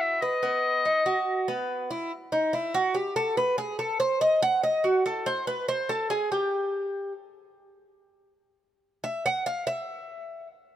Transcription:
0.00 0.20 E4 medium
0.00 0.23 E5 medium
0.22 0.42 B4 medium
0.22 1.69 D#5 loud
0.43 0.84 B3 medium
0.85 1.05 D#4 medium
1.06 1.47 F#4 medium
1.48 1.89 B3 medium
1.91 2.11 E4 medium
2.32 2.53 D#4 medium
2.53 2.74 E4 medium
2.74 2.95 F#4 medium
2.95 3.15 G4 medium
3.16 3.37 A4 medium
3.37 3.58 B4 medium
3.58 3.79 G#4 medium
3.79 3.99 A4 medium
4.00 4.21 C5 medium
4.21 4.42 D#5 medium
4.42 4.63 F#5 loud
4.63 4.84 D#5 medium
4.84 5.05 F#4 medium
5.06 5.26 A4 medium
5.26 5.47 C5 loud
5.47 5.68 B4 medium
5.68 5.89 C5 loud
5.89 6.10 A4 medium
6.10 6.31 G#4 medium
6.32 7.12 G4 medium
9.04 9.24 E5 medium
9.26 9.46 F#5 loud
9.46 9.66 F5 medium
9.67 10.47 E5 medium

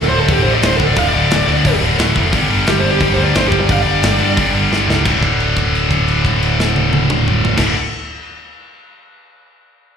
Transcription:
0.00 0.12 D2 medium
0.00 0.10 A2 medium
0.00 0.10 D3 medium
0.08 0.26 D1 medium
0.08 0.26 D2 medium
0.08 0.27 A2 medium
0.08 0.28 D3 medium
0.08 0.19 C5 medium
0.19 0.32 A4 medium
0.28 0.44 D1 loud
0.28 0.44 D2 loud
0.28 0.44 A2 medium
0.28 0.43 D3 loud
0.28 kick medium
0.28 open hi-hat medium
0.32 0.41 G4 medium
0.42 0.60 A1 medium
0.42 0.60 D2 medium
0.42 0.60 A2 medium
0.42 0.61 D3 medium
0.42 0.52 C5 medium
0.55 0.66 D5 medium
0.61 0.92 D1 medium
0.61 0.78 D2 medium
0.61 0.78 A2 medium
0.61 0.77 D3 loud
0.61 snare loud
0.61 open hi-hat medium
0.66 0.76 C5 medium
0.76 0.94 D2 medium
0.76 0.95 A2 medium
0.76 0.95 D3 medium
0.76 0.86 A4 medium
0.76 kick medium
0.87 0.98 D5 medium
0.95 1.12 D1 medium
0.95 1.12 D2 medium
0.95 1.12 A2 medium
0.95 1.11 D3 loud
0.95 1.09 F5 medium
0.95 kick loud
0.95 open hi-hat medium
1.09 1.29 D3 loud
1.09 1.74 D5 loud
1.13 1.29 D1 medium
1.13 1.28 D2 medium
1.13 1.28 A2 medium
1.29 1.46 D1 medium
1.29 1.47 D2 medium
1.29 1.46 A2 medium
1.29 1.46 D3 medium
1.29 snare loud
1.29 open hi-hat medium
1.47 1.63 D2 medium
1.47 1.62 D2 medium
1.47 1.63 A2 medium
1.47 1.63 D3 medium
1.63 1.80 D1 medium
1.63 1.80 D2 medium
1.63 1.79 A2 medium
1.63 1.79 D3 loud
1.63 kick medium
1.63 open hi-hat medium
1.80 1.96 D1 medium
1.80 1.96 D2 medium
1.80 1.96 A2 medium
1.80 1.97 D3 medium
1.97 2.14 D1 medium
1.97 2.15 D2 medium
1.97 2.14 A2 medium
1.97 2.14 D3 medium
1.97 snare loud
1.97 open hi-hat medium
2.15 2.31 F1 medium
2.15 2.31 D2 medium
2.15 2.31 A2 medium
2.15 2.31 D3 medium
2.15 kick medium
2.32 2.48 G1 medium
2.32 2.50 G2 medium
2.32 2.49 D3 medium
2.32 2.49 G3 medium
2.32 kick loud
2.32 open hi-hat medium
2.49 2.65 G1 medium
2.49 2.66 G2 medium
2.49 2.65 D3 medium
2.49 2.67 G3 medium
2.66 2.82 G1 medium
2.66 2.84 G2 medium
2.66 2.82 D3 medium
2.66 2.82 G3 medium
2.66 2.79 G4 loud
2.66 snare loud
2.66 open hi-hat medium
2.79 3.00 G3 medium
2.79 2.90 C5 medium
2.83 2.99 G1 medium
2.83 2.99 G2 medium
2.83 3.00 D3 medium
2.91 3.00 G4 medium
3.00 3.16 G1 medium
3.00 3.17 G2 medium
3.00 3.16 D3 loud
3.00 3.16 G3 medium
3.00 3.12 G4 medium
3.00 kick medium
3.00 open hi-hat medium
3.14 3.33 D2 medium
3.14 3.33 D3 medium
3.14 3.33 G3 medium
3.14 3.24 C5 medium
3.18 3.32 G2 medium
3.25 3.36 D5 medium
3.33 3.65 G1 medium
3.33 3.51 G2 medium
3.33 3.50 D3 medium
3.33 3.50 G3 medium
3.33 3.47 C5 loud
3.33 snare loud
3.33 open hi-hat medium
3.48 3.67 D3 medium
3.48 3.67 G3 medium
3.48 3.58 G4 loud
3.52 3.66 G2 medium
3.52 kick medium
3.60 3.71 D5 loud
3.68 3.84 G1 medium
3.68 3.84 G2 medium
3.68 3.84 D3 medium
3.68 3.83 G3 loud
3.68 3.82 F5 medium
3.68 kick loud
3.68 open hi-hat medium
3.82 4.01 G1 medium
3.82 4.01 G2 medium
3.82 4.01 D3 medium
3.82 4.02 G3 medium
3.82 4.47 D5 loud
4.02 4.18 G1 medium
4.02 4.19 G2 medium
4.02 4.18 D3 medium
4.02 4.17 G3 medium
4.02 snare loud
4.02 open hi-hat medium
4.19 4.35 G2 medium
4.19 4.36 D3 medium
4.19 4.36 G3 medium
4.36 4.52 G1 medium
4.36 4.53 G2 medium
4.36 4.53 D3 medium
4.36 4.52 G3 loud
4.36 kick medium
4.36 open hi-hat medium
4.53 4.69 G1 medium
4.53 4.69 G2 medium
4.53 4.70 D3 medium
4.53 4.70 G3 medium
4.70 4.86 G1 medium
4.70 4.88 G2 medium
4.70 4.87 D3 medium
4.70 4.86 G3 medium
4.70 snare medium
4.87 5.03 C#2 medium
4.87 5.03 G2 medium
4.87 5.04 D3 medium
4.87 5.04 G3 medium
4.87 snare medium
5.03 7.50 D1 medium
5.03 7.55 D2 medium
5.03 7.57 A2 medium
5.03 7.59 D3 medium
5.03 kick loud
5.03 crash medium
5.23 kick medium
5.23 crash soft
5.40 crash soft
5.57 kick medium
5.57 crash soft
5.75 crash soft
5.91 kick medium
5.91 crash soft
6.08 crash soft
6.25 kick medium
6.25 crash soft
6.42 crash medium
6.60 snare medium
6.76 high tom medium
6.93 high tom loud
7.10 mid tom loud
7.28 mid tom medium
7.45 floor tom medium
7.56 7.72 D1 medium
7.56 7.72 D2 medium
7.56 7.73 A2 loud
7.56 7.74 D3 loud
7.56 kick medium
7.56 snare medium
7.56 crash loud

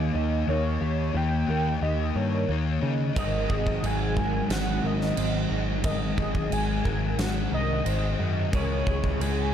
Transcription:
0.00 0.46 D#3 medium
0.00 3.15 D#3 medium
0.00 0.16 A#3 medium
0.00 3.17 A#3 medium
0.00 3.17 C#4 medium
0.00 0.14 D#4 medium
0.00 3.18 G4 medium
0.00 0.48 A#4 loud
0.00 0.14 C#5 medium
0.00 0.16 D#5 medium
0.14 0.43 D#2 medium
0.14 0.47 A#3 medium
0.14 0.50 D#4 medium
0.14 2.49 D#5 medium
0.47 0.77 D#2 loud
0.47 1.13 D#3 medium
0.47 1.14 A#3 medium
0.47 1.16 D#4 loud
0.47 0.82 A#4 medium
0.47 1.18 C#5 loud
0.81 1.10 D#2 medium
0.81 1.15 G4 medium
1.14 1.43 D#2 medium
1.14 1.79 D#3 medium
1.14 1.50 A#3 medium
1.14 1.47 D#4 medium
1.14 1.49 G4 medium
1.14 1.84 G5 loud
1.47 1.77 D#2 medium
1.47 1.81 A#3 medium
1.47 1.83 D#4 medium
1.47 1.82 A#4 medium
1.80 2.10 D#2 medium
1.80 2.47 D#3 medium
1.80 2.49 A#3 medium
1.80 2.51 D#4 medium
1.80 2.16 G4 medium
1.80 2.17 D#5 loud
2.15 2.44 G2 medium
2.15 2.49 A#4 medium
2.15 2.83 C#5 medium
2.48 2.77 D#2 medium
2.48 3.14 D#3 medium
2.48 2.83 A#3 medium
2.48 2.81 D#4 medium
2.48 2.82 C#5 medium
2.81 3.11 C#3 medium
2.81 3.15 A#3 medium
2.81 6.31 D#4 medium
2.81 5.51 D#5 medium
3.15 3.45 G#1 medium
3.15 3.82 G#2 medium
3.15 8.52 G#2 medium
3.15 3.83 D#3 medium
3.15 8.52 D#3 medium
3.15 8.53 F#3 medium
3.15 3.85 G#3 medium
3.15 8.53 C4 medium
3.15 8.54 D#4 medium
3.15 8.54 G#4 medium
3.15 3.49 A#4 medium
3.15 3.87 D#5 loud
3.15 kick loud
3.15 crash medium
3.49 3.78 G#1 medium
3.49 3.83 G#4 medium
3.49 kick medium
3.67 kick medium
3.82 4.40 G#1 medium
3.82 4.50 G#2 medium
3.82 4.18 D#3 medium
3.82 4.16 G#3 medium
3.82 4.17 G#4 medium
3.82 4.54 G#5 loud
3.82 crash medium
4.16 4.50 D#3 medium
4.16 4.52 G#3 medium
4.16 4.50 A#4 medium
4.16 kick medium
4.50 4.78 G#1 medium
4.50 5.15 G#2 medium
4.50 5.17 D#3 medium
4.50 5.19 G#3 medium
4.50 4.83 F#4 loud
4.50 4.88 F#5 loud
4.50 snare loud
4.50 crash medium
4.83 5.12 G#1 loud
4.83 5.17 A#4 medium
4.83 5.52 D#5 loud
5.01 snare soft
5.16 5.45 G#1 medium
5.16 5.82 G#2 medium
5.16 5.51 D#3 medium
5.16 5.49 G#3 medium
5.16 5.51 C5 medium
5.16 crash medium
5.49 5.79 G#1 medium
5.49 5.84 D#3 medium
5.49 5.86 G#3 medium
5.49 5.83 D#5 medium
5.83 6.13 G#1 medium
5.83 6.49 G#2 medium
5.83 6.50 D#3 medium
5.83 6.52 G#3 loud
5.83 6.17 A#4 loud
5.83 6.54 D#5 loud
5.83 kick loud
5.83 crash medium
6.17 6.46 G#1 medium
6.17 6.52 G#4 medium
6.17 kick medium
6.35 kick medium
6.50 6.80 G#1 medium
6.50 7.16 G#2 medium
6.50 6.87 D#3 medium
6.50 6.84 G#3 medium
6.50 6.88 G#4 medium
6.50 7.20 G#5 loud
6.50 crash medium
6.85 7.14 G#1 medium
6.85 7.18 D#3 medium
6.85 7.20 G#3 medium
6.85 7.19 A#4 medium
6.85 kick medium
7.17 7.47 G#1 medium
7.17 7.83 G#2 medium
7.17 7.85 D#3 medium
7.17 7.87 G#3 medium
7.17 7.52 F#4 medium
7.17 7.52 F#5 loud
7.17 snare loud
7.17 crash medium
7.52 7.80 C2 medium
7.52 7.85 A#4 medium
7.52 8.16 D#5 medium
7.85 8.14 G#1 medium
7.85 8.50 G#2 medium
7.85 8.19 D#3 medium
7.85 8.17 G#3 medium
7.85 8.18 C5 medium
7.85 crash medium
8.17 8.48 F#2 medium
8.17 8.51 D#3 medium
8.17 8.53 G#3 medium
8.17 8.52 D#5 medium
8.52 8.82 C#2 loud
8.52 9.19 C#3 medium
8.52 9.54 C#3 medium
8.52 9.54 G#3 medium
8.52 9.20 G#3 loud
8.52 9.54 C#4 medium
8.52 9.21 C#4 loud
8.52 9.54 E4 medium
8.52 9.54 G#4 medium
8.52 8.85 A#4 loud
8.52 9.23 C#5 loud
8.52 kick loud
8.52 crash medium
8.86 9.15 C#2 medium
8.86 9.20 G#4 medium
8.86 kick medium
9.04 kick medium
9.19 9.54 C#2 medium
9.19 9.54 C#3 medium
9.19 9.54 G#3 loud
9.19 9.51 C#4 medium
9.19 9.54 G#4 medium
9.19 9.54 G#5 loud
9.19 crash medium

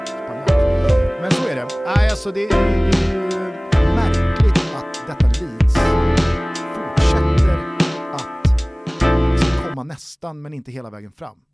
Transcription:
0.00 0.36 G3 medium
0.00 0.36 C4 medium
0.00 0.37 E4 medium
0.00 0.37 F4 medium
0.00 0.38 A4 medium
0.00 0.53 E5 loud
0.07 closed hi-hat medium
0.47 1.05 F1 medium
0.47 1.93 G3 medium
0.47 1.93 C4 medium
0.47 1.93 E4 medium
0.47 1.94 F4 medium
0.47 1.94 A4 medium
0.47 0.83 D5 loud
0.47 kick loud
0.47 closed hi-hat medium
0.84 0.89 D5 medium
0.89 3.29 C5 medium
0.89 kick medium
0.89 closed hi-hat medium
1.31 snare loud
1.31 closed hi-hat medium
1.70 closed hi-hat medium
1.96 kick medium
2.09 closed hi-hat medium
2.50 3.08 E1 medium
2.50 3.60 G3 loud
2.50 3.61 C4 medium
2.50 3.61 E4 medium
2.50 3.62 F4 medium
2.50 3.62 C5 medium
2.50 closed hi-hat soft
2.92 snare loud
2.92 closed hi-hat medium
3.31 closed hi-hat medium
3.72 4.29 F1 loud
3.72 5.17 F3 medium
3.72 5.18 C4 medium
3.72 5.18 D4 medium
3.72 5.19 E4 medium
3.72 5.19 A4 loud
3.72 kick loud
3.72 closed hi-hat medium
4.14 closed hi-hat medium
4.40 kick medium
4.55 snare loud
4.55 closed hi-hat medium
4.94 closed hi-hat medium
5.20 kick medium
5.34 closed hi-hat medium
5.61 kick loud
5.75 6.32 E1 medium
5.75 6.85 F3 medium
5.75 6.85 C4 medium
5.75 6.86 D4 medium
5.75 6.86 E4 medium
5.75 5.85 G#4 medium
5.75 closed hi-hat soft
5.85 6.90 A4 loud
6.17 snare loud
6.17 closed hi-hat medium
6.55 closed hi-hat medium
6.97 7.54 D2 loud
6.97 7.05 E3 medium
6.97 8.42 C4 medium
6.97 8.43 D4 medium
6.97 8.43 E4 medium
6.97 8.43 A4 loud
6.97 kick loud
6.97 closed hi-hat medium
7.03 8.45 F3 medium
7.38 kick medium
7.38 closed hi-hat medium
7.80 snare loud
7.80 closed hi-hat medium
8.19 closed hi-hat medium
8.45 kick loud
8.59 closed hi-hat medium
8.87 snare soft
9.00 9.56 B1 medium
9.00 9.74 F3 medium
9.00 9.74 C4 medium
9.00 9.74 D4 medium
9.00 9.74 E4 medium
9.00 closed hi-hat soft
9.04 9.74 A4 medium
9.41 snare loud
9.41 closed hi-hat medium

